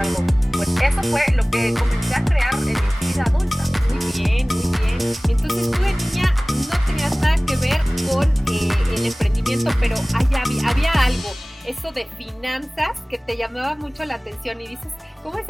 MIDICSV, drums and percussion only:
0, 0, Header, 1, 2, 480
1, 0, Start_track
1, 0, Tempo, 495868
1, 1237, Time_signature, 4, 2, 24, 8
1, 12922, End_track
2, 0, Start_track
2, 0, Title_t, "Drums"
2, 37, Note_on_c, 9, 46, 112
2, 134, Note_off_c, 9, 46, 0
2, 168, Note_on_c, 9, 42, 37
2, 265, Note_off_c, 9, 42, 0
2, 276, Note_on_c, 9, 36, 126
2, 278, Note_on_c, 9, 42, 72
2, 373, Note_off_c, 9, 36, 0
2, 374, Note_off_c, 9, 42, 0
2, 408, Note_on_c, 9, 42, 50
2, 505, Note_off_c, 9, 42, 0
2, 518, Note_on_c, 9, 46, 108
2, 518, Note_on_c, 9, 76, 64
2, 615, Note_off_c, 9, 46, 0
2, 615, Note_off_c, 9, 76, 0
2, 754, Note_on_c, 9, 39, 124
2, 756, Note_on_c, 9, 36, 116
2, 757, Note_on_c, 9, 42, 79
2, 850, Note_off_c, 9, 39, 0
2, 853, Note_off_c, 9, 36, 0
2, 854, Note_off_c, 9, 42, 0
2, 890, Note_on_c, 9, 42, 51
2, 987, Note_off_c, 9, 42, 0
2, 998, Note_on_c, 9, 46, 113
2, 1095, Note_off_c, 9, 46, 0
2, 1236, Note_on_c, 9, 36, 127
2, 1239, Note_on_c, 9, 42, 79
2, 1333, Note_off_c, 9, 36, 0
2, 1336, Note_off_c, 9, 42, 0
2, 1369, Note_on_c, 9, 42, 49
2, 1465, Note_off_c, 9, 42, 0
2, 1479, Note_on_c, 9, 46, 107
2, 1479, Note_on_c, 9, 76, 66
2, 1575, Note_off_c, 9, 46, 0
2, 1575, Note_off_c, 9, 76, 0
2, 1715, Note_on_c, 9, 39, 120
2, 1716, Note_on_c, 9, 36, 123
2, 1719, Note_on_c, 9, 42, 75
2, 1812, Note_off_c, 9, 39, 0
2, 1813, Note_off_c, 9, 36, 0
2, 1816, Note_off_c, 9, 42, 0
2, 1851, Note_on_c, 9, 42, 49
2, 1948, Note_off_c, 9, 42, 0
2, 1959, Note_on_c, 9, 46, 100
2, 2055, Note_off_c, 9, 46, 0
2, 2090, Note_on_c, 9, 42, 35
2, 2187, Note_off_c, 9, 42, 0
2, 2196, Note_on_c, 9, 36, 123
2, 2199, Note_on_c, 9, 42, 70
2, 2293, Note_off_c, 9, 36, 0
2, 2296, Note_off_c, 9, 42, 0
2, 2326, Note_on_c, 9, 39, 36
2, 2329, Note_on_c, 9, 42, 48
2, 2422, Note_off_c, 9, 39, 0
2, 2426, Note_off_c, 9, 42, 0
2, 2440, Note_on_c, 9, 46, 102
2, 2440, Note_on_c, 9, 76, 66
2, 2537, Note_off_c, 9, 46, 0
2, 2537, Note_off_c, 9, 76, 0
2, 2676, Note_on_c, 9, 36, 111
2, 2676, Note_on_c, 9, 39, 116
2, 2680, Note_on_c, 9, 42, 80
2, 2773, Note_off_c, 9, 36, 0
2, 2773, Note_off_c, 9, 39, 0
2, 2777, Note_off_c, 9, 42, 0
2, 2811, Note_on_c, 9, 42, 50
2, 2907, Note_off_c, 9, 42, 0
2, 2920, Note_on_c, 9, 46, 115
2, 3017, Note_off_c, 9, 46, 0
2, 3051, Note_on_c, 9, 42, 37
2, 3147, Note_off_c, 9, 42, 0
2, 3157, Note_on_c, 9, 36, 119
2, 3159, Note_on_c, 9, 42, 77
2, 3162, Note_on_c, 9, 82, 35
2, 3253, Note_off_c, 9, 36, 0
2, 3256, Note_off_c, 9, 42, 0
2, 3259, Note_off_c, 9, 82, 0
2, 3290, Note_on_c, 9, 42, 52
2, 3387, Note_off_c, 9, 42, 0
2, 3401, Note_on_c, 9, 46, 98
2, 3401, Note_on_c, 9, 76, 68
2, 3404, Note_on_c, 9, 82, 77
2, 3498, Note_off_c, 9, 46, 0
2, 3498, Note_off_c, 9, 76, 0
2, 3501, Note_off_c, 9, 82, 0
2, 3534, Note_on_c, 9, 82, 45
2, 3631, Note_off_c, 9, 82, 0
2, 3635, Note_on_c, 9, 39, 117
2, 3636, Note_on_c, 9, 36, 120
2, 3639, Note_on_c, 9, 42, 76
2, 3642, Note_on_c, 9, 82, 34
2, 3732, Note_off_c, 9, 39, 0
2, 3733, Note_off_c, 9, 36, 0
2, 3736, Note_off_c, 9, 42, 0
2, 3739, Note_off_c, 9, 82, 0
2, 3770, Note_on_c, 9, 42, 52
2, 3867, Note_off_c, 9, 42, 0
2, 3879, Note_on_c, 9, 46, 100
2, 3882, Note_on_c, 9, 82, 77
2, 3976, Note_off_c, 9, 46, 0
2, 3979, Note_off_c, 9, 82, 0
2, 4011, Note_on_c, 9, 42, 38
2, 4014, Note_on_c, 9, 82, 48
2, 4107, Note_off_c, 9, 42, 0
2, 4111, Note_off_c, 9, 82, 0
2, 4116, Note_on_c, 9, 36, 117
2, 4119, Note_on_c, 9, 42, 72
2, 4122, Note_on_c, 9, 82, 32
2, 4213, Note_off_c, 9, 36, 0
2, 4216, Note_off_c, 9, 42, 0
2, 4219, Note_off_c, 9, 82, 0
2, 4250, Note_on_c, 9, 42, 50
2, 4347, Note_off_c, 9, 42, 0
2, 4358, Note_on_c, 9, 46, 101
2, 4358, Note_on_c, 9, 76, 65
2, 4361, Note_on_c, 9, 82, 76
2, 4455, Note_off_c, 9, 46, 0
2, 4455, Note_off_c, 9, 76, 0
2, 4458, Note_off_c, 9, 82, 0
2, 4493, Note_on_c, 9, 82, 43
2, 4590, Note_off_c, 9, 82, 0
2, 4596, Note_on_c, 9, 36, 108
2, 4596, Note_on_c, 9, 39, 110
2, 4600, Note_on_c, 9, 42, 75
2, 4603, Note_on_c, 9, 82, 35
2, 4693, Note_off_c, 9, 36, 0
2, 4693, Note_off_c, 9, 39, 0
2, 4696, Note_off_c, 9, 42, 0
2, 4700, Note_off_c, 9, 82, 0
2, 4731, Note_on_c, 9, 42, 51
2, 4828, Note_off_c, 9, 42, 0
2, 4839, Note_on_c, 9, 46, 112
2, 4843, Note_on_c, 9, 82, 81
2, 4936, Note_off_c, 9, 46, 0
2, 4939, Note_off_c, 9, 82, 0
2, 4975, Note_on_c, 9, 82, 48
2, 5071, Note_off_c, 9, 82, 0
2, 5076, Note_on_c, 9, 36, 115
2, 5081, Note_on_c, 9, 42, 78
2, 5084, Note_on_c, 9, 82, 37
2, 5173, Note_off_c, 9, 36, 0
2, 5177, Note_off_c, 9, 42, 0
2, 5181, Note_off_c, 9, 82, 0
2, 5212, Note_on_c, 9, 42, 51
2, 5308, Note_off_c, 9, 42, 0
2, 5321, Note_on_c, 9, 46, 99
2, 5321, Note_on_c, 9, 76, 66
2, 5324, Note_on_c, 9, 82, 81
2, 5417, Note_off_c, 9, 46, 0
2, 5417, Note_off_c, 9, 76, 0
2, 5421, Note_off_c, 9, 82, 0
2, 5455, Note_on_c, 9, 82, 49
2, 5552, Note_off_c, 9, 82, 0
2, 5557, Note_on_c, 9, 36, 122
2, 5557, Note_on_c, 9, 39, 118
2, 5561, Note_on_c, 9, 42, 80
2, 5564, Note_on_c, 9, 82, 35
2, 5653, Note_off_c, 9, 36, 0
2, 5654, Note_off_c, 9, 39, 0
2, 5658, Note_off_c, 9, 42, 0
2, 5661, Note_off_c, 9, 82, 0
2, 5692, Note_on_c, 9, 42, 51
2, 5789, Note_off_c, 9, 42, 0
2, 5801, Note_on_c, 9, 46, 96
2, 5804, Note_on_c, 9, 82, 76
2, 5898, Note_off_c, 9, 46, 0
2, 5901, Note_off_c, 9, 82, 0
2, 5932, Note_on_c, 9, 42, 37
2, 5935, Note_on_c, 9, 82, 47
2, 6029, Note_off_c, 9, 42, 0
2, 6032, Note_off_c, 9, 82, 0
2, 6037, Note_on_c, 9, 36, 112
2, 6040, Note_on_c, 9, 42, 74
2, 6043, Note_on_c, 9, 82, 33
2, 6133, Note_off_c, 9, 36, 0
2, 6137, Note_off_c, 9, 42, 0
2, 6140, Note_off_c, 9, 82, 0
2, 6167, Note_on_c, 9, 39, 35
2, 6171, Note_on_c, 9, 42, 49
2, 6264, Note_off_c, 9, 39, 0
2, 6268, Note_off_c, 9, 42, 0
2, 6279, Note_on_c, 9, 46, 101
2, 6279, Note_on_c, 9, 76, 66
2, 6283, Note_on_c, 9, 82, 79
2, 6376, Note_off_c, 9, 46, 0
2, 6376, Note_off_c, 9, 76, 0
2, 6379, Note_off_c, 9, 82, 0
2, 6415, Note_on_c, 9, 82, 47
2, 6511, Note_off_c, 9, 82, 0
2, 6516, Note_on_c, 9, 36, 110
2, 6517, Note_on_c, 9, 39, 111
2, 6521, Note_on_c, 9, 42, 76
2, 6524, Note_on_c, 9, 82, 34
2, 6613, Note_off_c, 9, 36, 0
2, 6614, Note_off_c, 9, 39, 0
2, 6618, Note_off_c, 9, 42, 0
2, 6621, Note_off_c, 9, 82, 0
2, 6652, Note_on_c, 9, 42, 50
2, 6749, Note_off_c, 9, 42, 0
2, 6761, Note_on_c, 9, 46, 103
2, 6764, Note_on_c, 9, 82, 82
2, 6858, Note_off_c, 9, 46, 0
2, 6861, Note_off_c, 9, 82, 0
2, 6896, Note_on_c, 9, 82, 47
2, 6993, Note_off_c, 9, 82, 0
2, 6997, Note_on_c, 9, 36, 119
2, 7002, Note_on_c, 9, 42, 83
2, 7005, Note_on_c, 9, 82, 36
2, 7093, Note_off_c, 9, 36, 0
2, 7099, Note_off_c, 9, 42, 0
2, 7102, Note_off_c, 9, 82, 0
2, 7134, Note_on_c, 9, 42, 57
2, 7230, Note_off_c, 9, 42, 0
2, 7241, Note_on_c, 9, 46, 100
2, 7241, Note_on_c, 9, 76, 67
2, 7244, Note_on_c, 9, 82, 78
2, 7338, Note_off_c, 9, 46, 0
2, 7338, Note_off_c, 9, 76, 0
2, 7341, Note_off_c, 9, 82, 0
2, 7376, Note_on_c, 9, 82, 51
2, 7473, Note_off_c, 9, 82, 0
2, 7476, Note_on_c, 9, 36, 121
2, 7477, Note_on_c, 9, 39, 110
2, 7481, Note_on_c, 9, 42, 82
2, 7573, Note_off_c, 9, 36, 0
2, 7574, Note_off_c, 9, 39, 0
2, 7578, Note_off_c, 9, 42, 0
2, 7611, Note_on_c, 9, 42, 52
2, 7708, Note_off_c, 9, 42, 0
2, 7721, Note_on_c, 9, 46, 99
2, 7725, Note_on_c, 9, 82, 83
2, 7818, Note_off_c, 9, 46, 0
2, 7821, Note_off_c, 9, 82, 0
2, 7852, Note_on_c, 9, 42, 39
2, 7855, Note_on_c, 9, 82, 47
2, 7949, Note_off_c, 9, 42, 0
2, 7952, Note_off_c, 9, 82, 0
2, 7957, Note_on_c, 9, 36, 108
2, 7962, Note_on_c, 9, 42, 78
2, 7965, Note_on_c, 9, 82, 34
2, 8053, Note_off_c, 9, 36, 0
2, 8059, Note_off_c, 9, 42, 0
2, 8062, Note_off_c, 9, 82, 0
2, 8092, Note_on_c, 9, 42, 52
2, 8188, Note_off_c, 9, 42, 0
2, 8200, Note_on_c, 9, 46, 96
2, 8200, Note_on_c, 9, 76, 65
2, 8203, Note_on_c, 9, 82, 79
2, 8297, Note_off_c, 9, 46, 0
2, 8297, Note_off_c, 9, 76, 0
2, 8300, Note_off_c, 9, 82, 0
2, 8334, Note_on_c, 9, 82, 47
2, 8431, Note_off_c, 9, 82, 0
2, 8436, Note_on_c, 9, 36, 106
2, 8436, Note_on_c, 9, 39, 111
2, 8440, Note_on_c, 9, 42, 84
2, 8443, Note_on_c, 9, 82, 37
2, 8533, Note_off_c, 9, 36, 0
2, 8533, Note_off_c, 9, 39, 0
2, 8537, Note_off_c, 9, 42, 0
2, 8540, Note_off_c, 9, 82, 0
2, 8569, Note_on_c, 9, 42, 54
2, 8666, Note_off_c, 9, 42, 0
2, 8678, Note_on_c, 9, 46, 105
2, 8681, Note_on_c, 9, 82, 86
2, 8775, Note_off_c, 9, 46, 0
2, 8778, Note_off_c, 9, 82, 0
2, 8813, Note_on_c, 9, 82, 47
2, 8910, Note_off_c, 9, 82, 0
2, 8916, Note_on_c, 9, 36, 115
2, 8918, Note_on_c, 9, 42, 85
2, 8921, Note_on_c, 9, 82, 35
2, 9013, Note_off_c, 9, 36, 0
2, 9015, Note_off_c, 9, 42, 0
2, 9018, Note_off_c, 9, 82, 0
2, 9049, Note_on_c, 9, 42, 52
2, 9146, Note_off_c, 9, 42, 0
2, 9158, Note_on_c, 9, 46, 100
2, 9158, Note_on_c, 9, 76, 59
2, 9161, Note_on_c, 9, 82, 80
2, 9254, Note_off_c, 9, 46, 0
2, 9254, Note_off_c, 9, 76, 0
2, 9258, Note_off_c, 9, 82, 0
2, 9290, Note_on_c, 9, 42, 41
2, 9293, Note_on_c, 9, 82, 49
2, 9386, Note_off_c, 9, 42, 0
2, 9390, Note_off_c, 9, 82, 0
2, 9395, Note_on_c, 9, 39, 121
2, 9396, Note_on_c, 9, 36, 118
2, 9399, Note_on_c, 9, 42, 81
2, 9402, Note_on_c, 9, 82, 33
2, 9492, Note_off_c, 9, 39, 0
2, 9493, Note_off_c, 9, 36, 0
2, 9496, Note_off_c, 9, 42, 0
2, 9499, Note_off_c, 9, 82, 0
2, 9529, Note_on_c, 9, 42, 55
2, 9626, Note_off_c, 9, 42, 0
2, 9638, Note_on_c, 9, 46, 97
2, 9641, Note_on_c, 9, 82, 77
2, 9735, Note_off_c, 9, 46, 0
2, 9738, Note_off_c, 9, 82, 0
2, 9770, Note_on_c, 9, 42, 40
2, 9773, Note_on_c, 9, 82, 47
2, 9866, Note_off_c, 9, 42, 0
2, 9870, Note_off_c, 9, 82, 0
2, 9876, Note_on_c, 9, 36, 114
2, 9879, Note_on_c, 9, 42, 76
2, 9883, Note_on_c, 9, 82, 33
2, 9973, Note_off_c, 9, 36, 0
2, 9976, Note_off_c, 9, 42, 0
2, 9979, Note_off_c, 9, 82, 0
2, 10005, Note_on_c, 9, 39, 36
2, 10009, Note_on_c, 9, 42, 54
2, 10102, Note_off_c, 9, 39, 0
2, 10106, Note_off_c, 9, 42, 0
2, 10118, Note_on_c, 9, 46, 99
2, 10118, Note_on_c, 9, 76, 61
2, 10121, Note_on_c, 9, 82, 80
2, 10215, Note_off_c, 9, 46, 0
2, 10215, Note_off_c, 9, 76, 0
2, 10218, Note_off_c, 9, 82, 0
2, 10250, Note_on_c, 9, 42, 38
2, 10253, Note_on_c, 9, 82, 44
2, 10347, Note_off_c, 9, 42, 0
2, 10350, Note_off_c, 9, 82, 0
2, 10354, Note_on_c, 9, 39, 121
2, 10355, Note_on_c, 9, 36, 107
2, 10358, Note_on_c, 9, 42, 85
2, 10451, Note_off_c, 9, 39, 0
2, 10452, Note_off_c, 9, 36, 0
2, 10455, Note_off_c, 9, 42, 0
2, 10489, Note_on_c, 9, 42, 55
2, 10586, Note_off_c, 9, 42, 0
2, 10595, Note_on_c, 9, 36, 107
2, 10599, Note_on_c, 9, 49, 90
2, 10692, Note_off_c, 9, 36, 0
2, 10696, Note_off_c, 9, 49, 0
2, 12922, End_track
0, 0, End_of_file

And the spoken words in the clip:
algo. Pues eso fue lo que comencé a crear en mi vida adulta. Muy bien, muy bien. Entonces tú de niña no tenías nada que ver con eh, el emprendimiento, pero había, había algo, eso de finanzas que te llamaba mucho la atención y dices, ¿cómo es